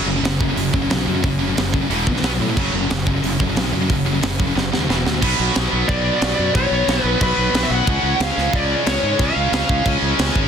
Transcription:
0.06 fingered electric bass F#1, distorted electric guitar F#2 C#3
0.16 distorted electric guitar F#2 C#3
0.23 fingered electric bass F#1, distorted electric guitar F#2 C#3, snare, open hi-hat
0.41 distorted electric guitar F#2 C#3, kick
0.50 distorted electric guitar F#2 C#3
0.56 fingered electric bass F#1, distorted electric guitar F#2 C#3, open hi-hat
0.73 fingered electric bass F#1, distorted electric guitar F#2 C#3, kick
0.82 distorted electric guitar F#2 C#3
0.90 fingered electric bass B1, distorted electric guitar F#2 C#3, snare, open hi-hat
0.98 distorted electric guitar F#2 C#3
1.07 fingered electric bass F#2, distorted electric guitar F#2 C#3
1.16 distorted electric guitar F#2 C#3
1.24 fingered electric bass F#1, distorted electric guitar F#2 C#3, kick, open hi-hat
1.41 distorted electric guitar F#2 C#3
1.49 distorted electric guitar F#2 C#3
1.57 fingered electric bass F#1, distorted electric guitar F#2 C#3, snare, open hi-hat
1.74 distorted electric guitar F#2 C#3, kick
1.81 distorted electric guitar F#2 C#3
1.90 fingered electric bass E1, distorted electric guitar E2 B2 E3, open hi-hat
2.07 fingered electric bass A#1, distorted electric guitar E2 B2, kick
2.16 distorted electric guitar E2 B2, snare
2.23 fingered electric bass B1, distorted electric guitar B2 F#3 B3, snare, open hi-hat
2.32 distorted electric guitar B2 F#3
2.39 fingered electric bass A2, distorted electric guitar B2 F#3
2.48 distorted electric guitar B2 F#3
2.57 fingered electric bass F#1, distorted electric guitar F#2 C#3 F#3, kick, crash
2.73 fingered electric bass F#1, distorted electric guitar F#2 C#3
2.81 distorted electric guitar F#2 C#3
2.89 fingered electric bass F#1, distorted electric guitar F#2 C#3, snare, open hi-hat
3.05 distorted electric guitar F#2 C#3, kick
3.13 distorted electric guitar F#2 C#3
3.23 fingered electric bass F#1, distorted electric guitar F#2 C#3, open hi-hat
3.39 fingered electric bass F#1, distorted electric guitar F#2 C#3, kick
3.47 distorted electric guitar F#2 C#3
3.55 fingered electric bass B1, distorted electric guitar F#2 C#3, snare, open hi-hat
3.64 distorted electric guitar F#2 C#3
3.71 distorted electric guitar F#2 C#3, fingered electric bass F#2
3.80 distorted electric guitar F#2 C#3
3.88 fingered electric bass F#1, distorted electric guitar F#2 C#3, kick, open hi-hat
4.05 distorted electric guitar F#2 C#3
4.13 distorted electric guitar F#2 C#3
4.21 fingered electric bass F#1, distorted electric guitar F#2 C#3, snare, open hi-hat
4.39 distorted electric guitar F#2 C#3, kick
4.47 distorted electric guitar F#2 C#3
4.55 fingered electric bass F#1, distorted electric guitar F#2 C#3, snare
4.72 fingered electric bass D#2, distorted electric guitar F#2 C#3, snare
4.80 distorted electric guitar F#2 C#3
4.89 fingered electric bass E1, distorted electric guitar E2 B2 E3, snare
4.98 distorted electric guitar E2 B2
5.06 fingered electric bass D2, distorted electric guitar E2 B2, snare
5.14 distorted electric guitar E2 B2
5.21 fingered electric bass B1, distorted electric guitar B2 F#3 B3, kick, crash
5.39 fingered electric bass B1
5.55 fingered electric bass B1, snare, crash
5.71 fingered electric bass B1, distorted electric guitar B2 F#3 B3
5.88 fingered electric bass B1, distorted electric guitar B2 F#3 B3, lead electric guitar D5, kick, crash
6.22 fingered electric bass B1, snare, crash
6.31 snare
6.39 fingered electric bass F#2
6.53 fingered electric bass B1, distorted electric guitar B2 F#3 B3, lead electric guitar C#5, kick, crash
6.71 fingered electric bass B1
6.88 fingered electric bass B1, snare, crash
7.02 fingered electric bass B1, distorted electric guitar F#3 B3, lead electric guitar B4
7.07 distorted electric guitar B2
7.21 fingered electric bass B1, distorted electric guitar B2 F#3 B3, lead electric guitar B4, kick, crash
7.37 fingered electric bass B1
7.54 fingered electric bass B1, snare, crash
7.63 lead electric guitar E5, snare
7.70 fingered electric bass B1, lead electric guitar F#5
7.86 fingered electric bass C#2, distorted electric guitar C#3 G#3 C#4, kick, crash
8.03 fingered electric bass C#2
8.20 fingered electric bass C#2, lead electric guitar F5, snare, crash
8.36 fingered electric bass C#2, distorted electric guitar C#3 G#3 C#4, snare
8.52 fingered electric bass C#2, distorted electric guitar C#3 G#3 C#4, lead electric guitar D5, kick, crash
8.86 fingered electric bass C#2, lead electric guitar C#5, snare, crash
9.03 fingered electric bass G#2
9.18 fingered electric bass C#2, distorted electric guitar C#3 G#3 C#4, lead electric guitar F5, kick, crash
9.36 fingered electric bass C#2
9.52 fingered electric bass C#2, lead electric guitar F5, snare, crash
9.69 fingered electric bass C#2, distorted electric guitar C#3 G#3 C#4, kick
9.84 fingered electric bass C#2, distorted electric guitar C#3 G#3 C#4, kick, crash
10.02 fingered electric bass C#2
10.19 fingered electric bass C#2, snare, crash
10.29 snare
10.36 fingered electric bass G#1, kick

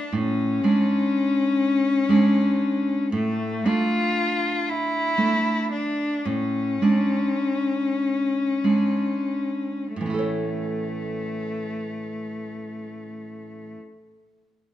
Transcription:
Already playing: cello D4
0.12 nylon-string guitar A2
0.18 cello C#4
0.64 nylon-string guitar G#3 D4
2.09 nylon-string guitar G#3 D4
3.12 nylon-string guitar A2, cello A3
3.65 nylon-string guitar A3 D4, cello F4
4.69 cello E4
5.18 nylon-string guitar A3 D4
5.72 cello D4
6.25 nylon-string guitar A2, cello C#4
6.82 nylon-string guitar G#3 D4
8.64 nylon-string guitar G#3 D4
9.96 nylon-string guitar A2, cello A3
10.01 nylon-string guitar E3
10.06 nylon-string guitar C#4
10.10 nylon-string guitar E4 A4
10.19 nylon-string guitar C#5

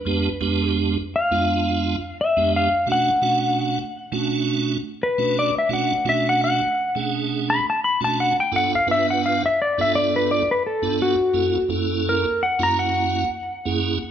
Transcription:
Already playing: electric slide guitar B4
0.05 tonewheel organ F2 G#3 B3 D4 G4
0.41 tonewheel organ F2 G#3 B3 D4 G4
1.16 electric slide guitar F5
1.31 tonewheel organ F2 G#3 B3 D4 F4
2.21 electric slide guitar E5
2.36 tonewheel organ F2 G#3 B3 D4 G4
2.56 electric slide guitar F5
2.86 tonewheel organ B2 A3 C#4 D4 F#4
2.92 electric slide guitar F#5
3.21 tonewheel organ B2 A3 C#4 D4 F#4
4.12 tonewheel organ B2 A3 C#4 D4 F#4
5.03 electric slide guitar B4
5.18 tonewheel organ B2 A3 C#4 D4 F#4
5.39 electric slide guitar D5
5.58 electric slide guitar E5
5.69 tonewheel organ B2 A3 C#4 D4 F#4
5.73 electric slide guitar F#5
6.05 tonewheel organ B2 A3 C#4 D4 F#4
6.09 electric slide guitar E5
6.29 electric slide guitar F#5
6.44 electric slide guitar F#5
6.95 tonewheel organ B2 A3 C#4 D4 G#4
7.50 electric slide guitar B5
7.70 electric slide guitar A5
7.84 electric slide guitar B5
8.01 tonewheel organ B2 A3 C#4 D4 F#4, electric slide guitar A5
8.20 electric slide guitar F#5
8.40 electric slide guitar G5
8.52 tonewheel organ G2 B3 D4 F4 A4
8.56 electric slide guitar F#5
8.75 electric slide guitar F5
8.87 tonewheel organ G2 B3 D4 F4 B4
8.91 electric slide guitar E5
9.10 electric slide guitar F#5
9.26 electric slide guitar F5
9.46 electric slide guitar E5
9.62 electric slide guitar D5
9.78 tonewheel organ G2 B3 D4 F4 A4, electric slide guitar E5
9.95 electric slide guitar D5
10.16 electric slide guitar B4
10.31 electric slide guitar D5
10.51 electric slide guitar B4
10.67 electric slide guitar A4
10.82 tonewheel organ G2 B3 D4 F4 A4
11.02 electric slide guitar F#4
11.33 tonewheel organ F#2 A#3 C#4 E4 A4
11.68 tonewheel organ F#2 A#3 C#4 E4 A4
12.09 electric slide guitar A#4
12.43 electric slide guitar F#5
12.59 tonewheel organ F#2 A#3 C#4 E4 F#4
12.63 electric slide guitar A#5
12.79 electric slide guitar F#5
13.65 tonewheel organ F#2 A#3 C#4 E4 G#4

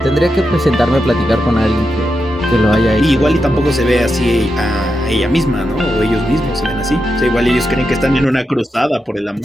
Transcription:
Already playing: sub bass D2, overdriven electric guitar D3 F3 C4 F4 A4, clean electric guitar F3 C4 A4, analog synth pad F4 A4 D5 C6, pedal steel guitar E5
0.08 clean electric guitar D4
0.27 clean electric guitar C4, overdriven electric guitar F4 A4
0.33 overdriven electric guitar C4
0.50 clean electric guitar A4, pedal steel guitar D5
0.71 overdriven electric guitar D3 F3 C4 F4 A4, clean electric guitar F3, pedal steel guitar D5
0.93 clean electric guitar C4
1.13 sub bass D2, clean electric guitar A4
1.35 clean electric guitar D4
1.54 overdriven electric guitar F3 C4 F4, clean electric guitar C4
1.59 overdriven electric guitar A4
1.77 clean electric guitar D4
1.98 clean electric guitar C4
2.20 clean electric guitar A4
2.39 sub bass C2, overdriven electric guitar C3 F3 C4 F4 G4, clean electric guitar F3, analog synth pad G4 C5
2.44 pedal steel guitar C5
2.62 clean electric guitar C4
2.83 clean electric guitar G4
3.04 clean electric guitar F4
3.25 clean electric guitar C4
3.46 clean electric guitar F4
3.65 clean electric guitar C4, overdriven electric guitar F4 G4
3.71 overdriven electric guitar C4
3.89 clean electric guitar G4
4.07 overdriven electric guitar C3 F3, clean electric guitar F3
4.11 overdriven electric guitar C4 F4 G4
4.31 clean electric guitar C4
4.51 sub bass C2, clean electric guitar G4
4.73 clean electric guitar F4
4.94 clean electric guitar C4
5.15 clean electric guitar F4
5.35 sub bass E1, clean electric guitar C4
5.57 clean electric guitar G4
5.77 sub bass F1, overdriven electric guitar F3 G3 C4 F4 A4, clean electric guitar F3, analog synth pad A4 G5 C6, pedal steel guitar F5
6.00 clean electric guitar A3
6.21 clean electric guitar G4
6.42 clean electric guitar C4
6.63 clean electric guitar A3, pedal steel guitar G5
6.84 clean electric guitar C4
7.04 clean electric guitar A3, overdriven electric guitar F4 A4
7.09 overdriven electric guitar C4
7.26 clean electric guitar G4
7.45 overdriven electric guitar F3 G3, clean electric guitar F3
7.49 overdriven electric guitar C4 F4 A4, pedal steel guitar F5
7.69 clean electric guitar A3
7.89 sub bass F1, clean electric guitar G4
8.11 clean electric guitar C4

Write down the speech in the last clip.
Tendría que presentarme a platicar con alguien que, lo haya hecho. Igual y tampoco se ve así a ella misma, ¿no? O ellos mismos se ven así. O sea, igual ellos creen que están en una cruzada por el amor.